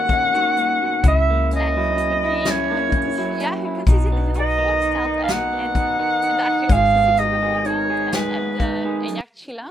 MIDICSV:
0, 0, Header, 1, 5, 480
1, 0, Start_track
1, 0, Tempo, 944882
1, 528, Time_signature, 6, 3, 24, 8
1, 4678, End_track
2, 0, Start_track
2, 0, Title_t, "Clarinet"
2, 0, Program_c, 0, 71
2, 0, Note_on_c, 0, 78, 101
2, 534, Note_off_c, 0, 78, 0
2, 548, Note_on_c, 0, 76, 90
2, 762, Note_off_c, 0, 76, 0
2, 793, Note_on_c, 0, 75, 87
2, 1273, Note_on_c, 0, 73, 82
2, 1280, Note_off_c, 0, 75, 0
2, 1798, Note_off_c, 0, 73, 0
2, 2233, Note_on_c, 0, 75, 101
2, 2641, Note_off_c, 0, 75, 0
2, 2660, Note_on_c, 0, 77, 73
2, 2703, Note_on_c, 0, 78, 108
2, 2711, Note_off_c, 0, 77, 0
2, 3417, Note_on_c, 0, 77, 106
2, 3424, Note_off_c, 0, 78, 0
2, 3652, Note_on_c, 0, 75, 89
2, 3660, Note_off_c, 0, 77, 0
2, 3891, Note_on_c, 0, 73, 81
2, 3899, Note_off_c, 0, 75, 0
2, 4136, Note_on_c, 0, 71, 76
2, 4144, Note_off_c, 0, 73, 0
2, 4675, Note_off_c, 0, 71, 0
2, 4678, End_track
3, 0, Start_track
3, 0, Title_t, "Clean electric guitar"
3, 0, Program_c, 1, 27
3, 0, Note_on_c, 1, 39, 64
3, 0, Note_on_c, 1, 51, 60
3, 0, Note_on_c, 1, 58, 54
3, 0, Note_on_c, 1, 61, 57
3, 0, Note_on_c, 1, 66, 50
3, 51, Note_off_c, 1, 61, 0
3, 61, Note_on_c, 1, 61, 57
3, 167, Note_off_c, 1, 51, 0
3, 173, Note_on_c, 1, 51, 60
3, 175, Note_off_c, 1, 66, 0
3, 177, Note_on_c, 1, 66, 59
3, 296, Note_on_c, 1, 46, 62
3, 412, Note_off_c, 1, 46, 0
3, 415, Note_on_c, 1, 47, 59
3, 503, Note_off_c, 1, 58, 0
3, 506, Note_off_c, 1, 61, 0
3, 530, Note_off_c, 1, 51, 0
3, 531, Note_off_c, 1, 39, 0
3, 532, Note_off_c, 1, 47, 0
3, 535, Note_on_c, 1, 49, 64
3, 537, Note_off_c, 1, 66, 0
3, 539, Note_on_c, 1, 64, 53
3, 661, Note_on_c, 1, 58, 52
3, 776, Note_on_c, 1, 61, 58
3, 891, Note_off_c, 1, 49, 0
3, 892, Note_off_c, 1, 64, 0
3, 895, Note_on_c, 1, 54, 59
3, 900, Note_on_c, 1, 64, 62
3, 1009, Note_off_c, 1, 61, 0
3, 1015, Note_on_c, 1, 61, 55
3, 1132, Note_off_c, 1, 64, 0
3, 1138, Note_on_c, 1, 64, 63
3, 1252, Note_off_c, 1, 64, 0
3, 1257, Note_on_c, 1, 49, 69
3, 1262, Note_on_c, 1, 64, 63
3, 1371, Note_off_c, 1, 58, 0
3, 1377, Note_on_c, 1, 58, 57
3, 1489, Note_off_c, 1, 61, 0
3, 1496, Note_on_c, 1, 61, 60
3, 1608, Note_off_c, 1, 54, 0
3, 1610, Note_off_c, 1, 49, 0
3, 1610, Note_off_c, 1, 64, 0
3, 1614, Note_on_c, 1, 54, 63
3, 1616, Note_on_c, 1, 64, 65
3, 1727, Note_off_c, 1, 61, 0
3, 1733, Note_on_c, 1, 61, 61
3, 1848, Note_off_c, 1, 64, 0
3, 1854, Note_on_c, 1, 64, 61
3, 1939, Note_off_c, 1, 61, 0
3, 1940, Note_off_c, 1, 54, 0
3, 1940, Note_off_c, 1, 64, 0
3, 1941, Note_off_c, 1, 58, 0
3, 1967, Note_on_c, 1, 47, 70
3, 1972, Note_on_c, 1, 63, 64
3, 2094, Note_on_c, 1, 59, 54
3, 2212, Note_off_c, 1, 63, 0
3, 2214, Note_on_c, 1, 63, 62
3, 2325, Note_off_c, 1, 47, 0
3, 2327, Note_on_c, 1, 51, 60
3, 2328, Note_off_c, 1, 63, 0
3, 2330, Note_on_c, 1, 63, 62
3, 2447, Note_off_c, 1, 63, 0
3, 2449, Note_on_c, 1, 63, 63
3, 2566, Note_off_c, 1, 63, 0
3, 2568, Note_on_c, 1, 63, 62
3, 2686, Note_on_c, 1, 47, 73
3, 2687, Note_off_c, 1, 63, 0
3, 2689, Note_on_c, 1, 63, 65
3, 2800, Note_off_c, 1, 59, 0
3, 2806, Note_on_c, 1, 59, 60
3, 2924, Note_off_c, 1, 63, 0
3, 2926, Note_on_c, 1, 63, 67
3, 3037, Note_off_c, 1, 51, 0
3, 3043, Note_off_c, 1, 47, 0
3, 3043, Note_on_c, 1, 51, 64
3, 3044, Note_off_c, 1, 63, 0
3, 3046, Note_on_c, 1, 63, 65
3, 3164, Note_off_c, 1, 63, 0
3, 3166, Note_on_c, 1, 63, 67
3, 3286, Note_off_c, 1, 63, 0
3, 3288, Note_on_c, 1, 63, 63
3, 3375, Note_off_c, 1, 59, 0
3, 3405, Note_on_c, 1, 44, 74
3, 3407, Note_off_c, 1, 63, 0
3, 3409, Note_on_c, 1, 68, 65
3, 3529, Note_on_c, 1, 59, 57
3, 3649, Note_on_c, 1, 63, 54
3, 3762, Note_off_c, 1, 51, 0
3, 3767, Note_off_c, 1, 68, 0
3, 3768, Note_on_c, 1, 51, 60
3, 3772, Note_on_c, 1, 68, 60
3, 3889, Note_off_c, 1, 63, 0
3, 3891, Note_on_c, 1, 63, 54
3, 4007, Note_off_c, 1, 68, 0
3, 4013, Note_on_c, 1, 68, 62
3, 4123, Note_off_c, 1, 44, 0
3, 4126, Note_off_c, 1, 68, 0
3, 4129, Note_on_c, 1, 44, 70
3, 4132, Note_on_c, 1, 68, 62
3, 4251, Note_off_c, 1, 59, 0
3, 4258, Note_on_c, 1, 59, 52
3, 4368, Note_off_c, 1, 63, 0
3, 4374, Note_on_c, 1, 63, 56
3, 4489, Note_off_c, 1, 51, 0
3, 4491, Note_off_c, 1, 68, 0
3, 4495, Note_on_c, 1, 51, 58
3, 4497, Note_on_c, 1, 68, 62
3, 4608, Note_off_c, 1, 44, 0
3, 4610, Note_on_c, 1, 42, 60
3, 4678, Note_off_c, 1, 42, 0
3, 4678, Note_off_c, 1, 51, 0
3, 4678, Note_off_c, 1, 59, 0
3, 4678, Note_off_c, 1, 63, 0
3, 4678, Note_off_c, 1, 68, 0
3, 4678, End_track
4, 0, Start_track
4, 0, Title_t, "Fingered electric bass"
4, 0, Program_c, 2, 33
4, 0, Note_on_c, 2, 39, 71
4, 508, Note_off_c, 2, 39, 0
4, 528, Note_on_c, 2, 37, 73
4, 1944, Note_off_c, 2, 37, 0
4, 1965, Note_on_c, 2, 35, 73
4, 3382, Note_off_c, 2, 35, 0
4, 3402, Note_on_c, 2, 32, 75
4, 4678, Note_off_c, 2, 32, 0
4, 4678, End_track
5, 0, Start_track
5, 0, Title_t, "Drums"
5, 46, Note_on_c, 9, 42, 47
5, 47, Note_on_c, 9, 36, 63
5, 97, Note_off_c, 9, 42, 0
5, 98, Note_off_c, 9, 36, 0
5, 288, Note_on_c, 9, 42, 49
5, 339, Note_off_c, 9, 42, 0
5, 526, Note_on_c, 9, 42, 69
5, 527, Note_on_c, 9, 36, 85
5, 576, Note_off_c, 9, 42, 0
5, 578, Note_off_c, 9, 36, 0
5, 766, Note_on_c, 9, 42, 55
5, 817, Note_off_c, 9, 42, 0
5, 1004, Note_on_c, 9, 42, 56
5, 1055, Note_off_c, 9, 42, 0
5, 1244, Note_on_c, 9, 42, 69
5, 1247, Note_on_c, 9, 38, 84
5, 1295, Note_off_c, 9, 42, 0
5, 1298, Note_off_c, 9, 38, 0
5, 1484, Note_on_c, 9, 42, 49
5, 1485, Note_on_c, 9, 36, 63
5, 1535, Note_off_c, 9, 42, 0
5, 1536, Note_off_c, 9, 36, 0
5, 1725, Note_on_c, 9, 42, 51
5, 1775, Note_off_c, 9, 42, 0
5, 1965, Note_on_c, 9, 36, 85
5, 1965, Note_on_c, 9, 42, 65
5, 2015, Note_off_c, 9, 36, 0
5, 2015, Note_off_c, 9, 42, 0
5, 2204, Note_on_c, 9, 42, 48
5, 2255, Note_off_c, 9, 42, 0
5, 2445, Note_on_c, 9, 42, 51
5, 2496, Note_off_c, 9, 42, 0
5, 2682, Note_on_c, 9, 42, 63
5, 2685, Note_on_c, 9, 38, 83
5, 2733, Note_off_c, 9, 42, 0
5, 2736, Note_off_c, 9, 38, 0
5, 2921, Note_on_c, 9, 36, 62
5, 2922, Note_on_c, 9, 42, 45
5, 2972, Note_off_c, 9, 36, 0
5, 2973, Note_off_c, 9, 42, 0
5, 3158, Note_on_c, 9, 42, 47
5, 3209, Note_off_c, 9, 42, 0
5, 3400, Note_on_c, 9, 42, 63
5, 3401, Note_on_c, 9, 36, 86
5, 3451, Note_off_c, 9, 42, 0
5, 3452, Note_off_c, 9, 36, 0
5, 3641, Note_on_c, 9, 42, 51
5, 3692, Note_off_c, 9, 42, 0
5, 3884, Note_on_c, 9, 42, 49
5, 3934, Note_off_c, 9, 42, 0
5, 4126, Note_on_c, 9, 42, 67
5, 4128, Note_on_c, 9, 38, 87
5, 4177, Note_off_c, 9, 42, 0
5, 4179, Note_off_c, 9, 38, 0
5, 4368, Note_on_c, 9, 36, 62
5, 4370, Note_on_c, 9, 42, 46
5, 4419, Note_off_c, 9, 36, 0
5, 4421, Note_off_c, 9, 42, 0
5, 4611, Note_on_c, 9, 42, 51
5, 4662, Note_off_c, 9, 42, 0
5, 4678, End_track
0, 0, End_of_file